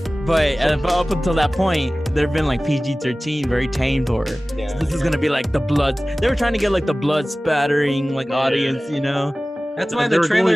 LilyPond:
<<
  \new Staff \with { instrumentName = "Grand piano" } { \time 4/4 \key g \minor \tempo 4 = 142 <g g'>4 <bes bes'>8 <a a'>8 <bes bes'>8 <c' c''>8 <bes bes'>8 <c' c''>8 | <bes bes'>4 <d' d''>8 <g' g''>8 <d' d''>8 <d' d''>8 <bes bes'>8 r8 | <g g'>4 <bes bes'>8 <a a'>8 <bes bes'>8 <c' c''>8 <bes bes'>8 <c' c''>8 | <bes bes'>4 <d' d''>8 <g' g''>8 <d' d''>8 <d' d''>8 <c' c''>8 <bes bes'>8 |
<g g'>4 <bes bes'>8 <a a'>8 <bes bes'>8 <c' c''>8 <bes bes'>8 <c' c''>8 | <bes bes'>4 <d' d''>8 <g' g''>8 <d' d''>8 <d' d''>8 <a a'>8 r8 | }
  \new Staff \with { instrumentName = "Analog synth pad" } { \time 4/4 \key g \minor <ees d' g'>1~ | <ees d' g'>1 | r1 | r1 |
r1 | r1 | }
  \new Staff \with { instrumentName = "808-style bass" } { \clef bass \time 4/4 \key g \minor ees,,8. ees,,8. ees,,4.~ ees,,16 ees,8.~ | ees,8. ees,8. ees,,8 r2 | g,,8. g,,8. g,,4.~ g,,16 g,,8. | g,16 r8 g,8. g,,4 g,,16 g,,4 d,16 |
r1 | r1 | }
  \new DrumStaff \with { instrumentName = "Drums" } \drummode { \time 4/4 <hh bd>8. <hh bd>16 r8 <hh bd ss>8 <hc hh sn>8 hh8 r16 bd16 <hh ss>8 | hh8. <hh bd>16 r8 <hh bd ss>8 r4 r4 | <hh bd>8. <hh bd>16 r8 <hh bd>8 <hc hh sn>8 hh8 r16 bd16 hh8 | hh8. <hh bd>16 r8 <hh bd>8 hh8 <hh bd>16 bd16 hh8 <hc hh sn>8 |
r4 r4 r4 r4 | r4 r4 r4 r4 | }
>>